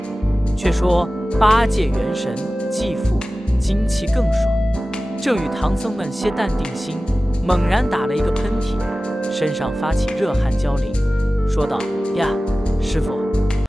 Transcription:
Already playing: G3 A#3 D4 F4 G#4 A4
0.04 maracas
0.22 G#1
0.47 maracas
0.63 A1 G3 B3 C4 E4 A4, maracas
0.90 maracas
1.31 G1 G3 C4 E4 B4, maracas
1.35 C5
1.51 finger snap, maracas
1.75 maracas
1.92 G3 A3 C4 E4 G4 C5, maracas
2.18 maracas
2.37 C5, maracas
2.60 maracas
2.77 A1 G3 A3 C4 E4 C5
3.04 A1, maracas
3.21 finger snap, maracas
3.47 B1, maracas
3.64 G#1 D5, maracas
3.91 maracas
4.07 A1 E5, maracas
4.32 maracas
4.74 G3 B3 C4 E4 A4, maracas
4.94 finger snap, maracas
5.19 maracas
5.34 G1 G3 B3 C4 E4 B4, maracas
5.61 G1, maracas
5.80 maracas
6.04 maracas
6.21 E1 G3 B3 C4 E4 G#4
6.30 A4
6.47 E1, maracas
6.65 finger snap, maracas
6.90 maracas
7.07 F#1, maracas
7.34 maracas
7.49 G1 G3 A#3 D4 F4 A4, maracas
7.53 A4
7.76 maracas
8.17 F1 G3 A#3 D4 F4, maracas
8.21 A4
8.36 finger snap, maracas
8.61 maracas
8.78 G3 A#3 D4 F4 A4 C5, maracas
9.04 maracas
9.23 maracas
9.47 maracas
9.64 G1 G3 A#3 D4 F4 C5
9.91 G1, maracas
10.08 C5, finger snap, maracas
10.34 A1, maracas
10.51 F#1 C5, maracas
10.77 maracas
10.93 G1 A#4, maracas
11.19 maracas
11.38 A4
11.60 G3 A#3 D4 F4 A#4, maracas
11.80 G4, finger snap, maracas
12.04 maracas
12.20 F1 G3 A#3 D4 F4 G4, maracas
12.47 F1, maracas
12.62 E1 G#4
12.66 A4, maracas
12.89 F1, maracas
13.06 G3 A#3 D4 F4 A4
13.33 G1, maracas
13.51 finger snap, maracas

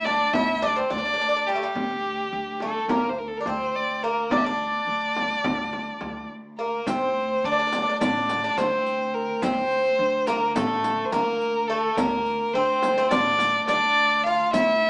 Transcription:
Already playing: D2
0.05 D4 D5, frame drum
0.33 D2 E4 E5, frame drum
0.62 D4 D5, frame drum
0.76 C4 C5
0.90 D2 D4 D5, frame drum
0.98 D4
1.05 D4
1.14 D4
1.21 D4
1.29 D4
1.37 D4
1.47 G3 G4
1.55 A3
1.63 G3
1.75 D2, frame drum
2.33 D2
2.60 A3 A4, frame drum
2.88 D2 A#3 A#4, frame drum
3.09 C5
3.19 A#4
3.28 A4
3.37 D4 A#4
3.46 D2 C4 C5, frame drum
3.75 D5
4.03 A#3 A#4
4.30 D2 D4 D5, frame drum
4.37 E5
4.45 D4 D5
4.87 D2
5.16 frame drum
5.44 D2, frame drum
5.73 frame drum
6.01 D2, frame drum
6.58 A#3 A#4
6.86 D2 C4 C5, riq, frame drum
7.44 D3 D4 D5
7.52 D4
7.59 D4
7.67 D4
7.73 D4, riq, frame drum
7.82 D4
7.90 D4
8.01 A1 D4 D5, riq, frame drum
8.29 riq, frame drum
8.44 D4
8.57 D3 C4 C5, riq, frame drum
8.87 riq
9.14 A#4
9.42 D2 C4 C5, riq, frame drum
9.71 riq
9.99 D3
10.27 A#3 A#4, riq, frame drum
10.55 A1 A3 A4, riq, frame drum
10.84 riq, frame drum
11.05 C5
11.11 D3 A#3 A#4, riq, frame drum
11.41 riq
11.67 A3 A4
11.95 D2 A#3 A#4, riq, frame drum
12.26 riq
12.53 D3 C4 C5
12.82 riq, frame drum
12.98 C4
13.10 A1 D4 D5, riq, frame drum
13.39 riq, frame drum
13.67 D3 D4 D5, riq, frame drum
13.97 riq
14.24 F4 F5
14.52 D2 E4 E5, riq, frame drum

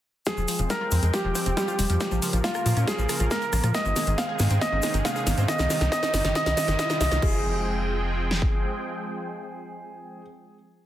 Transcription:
0.26 F3 G#3 C4 G#4 G5, kick, snare, closed hi-hat, riser, shaker
0.37 F1 F3, shaker
0.48 F3, open hi-hat, shaker
0.59 F1 F3, closed hi-hat, shaker
0.70 G3 A#4, kick, snare, closed hi-hat, shaker
0.81 F4
0.91 F2 F3, open hi-hat, shaker
1.02 F2 G#3, closed hi-hat, shaker
1.14 F3 G4, kick, snare, closed hi-hat, shaker
1.24 F1 F3
1.35 F3, kick, open hi-hat, shaker
1.46 F1 C4, closed hi-hat, shaker
1.57 G3 G4, kick, snare, closed hi-hat, shaker
1.68 F4, shaker
1.79 F1 G3, open hi-hat, shaker
1.90 F2 F3, closed hi-hat, shaker
2.00 C#3 F3 A#3 F4 A#4, kick, snare, closed hi-hat, shaker
2.11 A#1 F3, shaker
2.22 F3, open hi-hat, shaker
2.33 A#1 F3, closed hi-hat, shaker
2.44 A#3 F4, kick, snare, closed hi-hat, shaker
2.54 A#4, cross-stick, shaker
2.66 A#2 F3, open hi-hat, shaker
2.77 A#2 C#4, closed hi-hat, shaker
2.87 F3 G#4, kick, snare, closed hi-hat, shaker
2.98 A#1 F3, shaker
3.09 F3, cross-stick, open hi-hat, shaker
3.20 A#1 F4, closed hi-hat, shaker
3.31 A#3 A#4, kick, snare, closed hi-hat, shaker
3.41 A#4, shaker
3.53 A#1 A#3, cross-stick, open hi-hat, shaker
3.63 A#2 F3, cross-stick, closed hi-hat, shaker
3.74 C3 D#3 G#3 D#4 G#4 D#5, kick, snare, closed hi-hat, shaker
3.85 G#1 D#3, shaker
3.96 D#3, snare, open hi-hat, shaker
4.07 G#1 D#3, closed hi-hat, shaker
4.18 G#3 F5, kick, snare, closed hi-hat, shaker
4.29 G#4
4.39 G#2 D#3, snare, open hi-hat, shaker
4.50 G#2 C4, closed hi-hat, shaker
4.61 D#3 D#5, kick, snare, closed hi-hat, shaker
4.72 G#1 D#3
4.82 D#3, kick, snare, open hi-hat, shaker
4.94 G#1 D#3, closed hi-hat, shaker
5.05 G#3 F5, kick, snare, closed hi-hat, shaker
5.15 G#4, shaker
5.27 G#1 D#3, snare, open hi-hat, shaker
5.38 G#2 C4, closed hi-hat, shaker
5.48 D#3 G3 G4 D#5, kick, snare, closed hi-hat, shaker
5.58 C2 D#3, snare, shaker
5.70 D#3, snare, open hi-hat, shaker
5.81 C2 D#3, snare, closed hi-hat, shaker
5.92 D#3 D#5, kick, snare, closed hi-hat, shaker
6.03 D#3, snare, shaker
6.14 G1 D#3, snare, open hi-hat, shaker
6.24 G1 D#3, snare, closed hi-hat, shaker
6.35 D#3 D#5, kick, snare, closed hi-hat, shaker
6.46 C2 D#3, snare, shaker
6.57 D#3 D#5, snare, open hi-hat, shaker
6.68 G1 D#3, snare, closed hi-hat, shaker
6.79 D#3 D#5, kick, snare, closed hi-hat, shaker
6.90 D#3, snare, shaker
7.01 C2 D#3 D#5, snare, open hi-hat, shaker
7.11 C2 D#3, snare, closed hi-hat, shaker
7.22 F1 F3 G#3 C4 G#4 G5, kick, crash
8.31 snare
8.42 kick

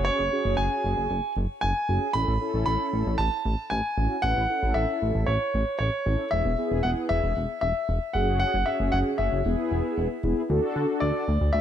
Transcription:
Already playing: F#1 C#4 F#4 G#4
0.05 C#5
0.19 F#1
0.32 C#4 F#4 G#4
0.45 F#1
0.57 F#1 G#5
0.84 F#1
0.97 F#1
1.11 F#1
1.37 F#1
1.61 F#1 G#5
1.89 F#1 C#4 F#4 G#4
2.13 A1 C#4 E4 A4 B5
2.28 A1
2.41 C#4 E4 A4
2.54 A1
2.66 A1 B5
2.93 A1
3.06 A1
3.18 A1 A5
3.45 A1
3.70 A1 G#5
3.98 A1 C#4 E4 F#4
4.22 A1 C#4 E4 B4 F#5
4.37 A1
4.50 C#4 E4 A4
4.63 A1
4.74 A1 E5
5.02 A1
5.15 A1
5.26 A1 C#5
5.54 A1
5.79 A1 C#5
6.06 A1 C#4 E4 A4
6.31 E1 B3 E4 G#4 E5
6.45 E1
6.58 B3 E4 G#4
6.71 E1
6.83 E1 F#5
7.09 E1 E5
7.24 E1
7.37 E1
7.61 E1 E5
7.89 E1
8.13 F#1 C#4 F#4 G#4 F#5
8.40 F#5
8.54 F#1
8.66 C#4 F#4 G#4 E5
8.80 F#1
8.92 F#1 F#5
9.18 F#1 E5
9.32 F#1
9.45 E1 B3 E4 G#4
9.71 E1
9.98 E1
10.24 E1 B3 E4 G#4
10.50 D2 D4 F#4 A4
10.76 D3
11.00 D2 D5
11.28 D2
11.41 D2
11.53 D2 E5

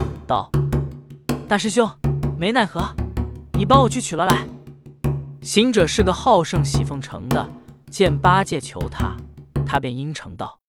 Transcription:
0.16 high conga
0.35 high conga
0.54 high conga
0.73 high conga
0.92 high conga
1.10 high conga
1.29 high conga
1.48 high conga
1.66 high conga
1.86 high conga
2.04 high conga
2.23 high conga
2.41 high conga
2.60 high conga
2.79 high conga
2.98 high conga, low conga
3.17 high conga, low conga
3.36 high conga
3.54 high conga
3.74 high conga
3.92 high conga
4.11 high conga
4.30 high conga
4.48 high conga
4.67 high conga
4.86 high conga
5.04 high conga
5.42 high conga
5.61 high conga
5.80 high conga
5.99 high conga, low conga
6.18 high conga
6.37 high conga
6.56 high conga
6.74 high conga
6.94 high conga
7.12 high conga
7.31 high conga
7.50 high conga
7.68 high conga
7.88 high conga
8.06 high conga
8.25 high conga
8.44 high conga
8.63 high conga
8.81 high conga
9.00 high conga, low conga
9.18 high conga
9.37 high conga
9.56 high conga
9.75 high conga

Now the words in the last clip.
道：“大师兄，没奈何，你帮我去取了来。”行者是个好胜喜奉承的，见八戒求他，他便应承道。